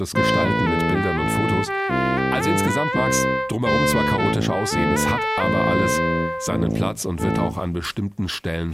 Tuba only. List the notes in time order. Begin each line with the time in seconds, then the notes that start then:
0.14 A1
0.67 E2
1.18 A1
1.90 C2
2.42 G2
2.94 C2
3.66 D2
4.18 A1
4.71 D2
5.43 A1
5.95 E2
6.48 A1
7.20 A1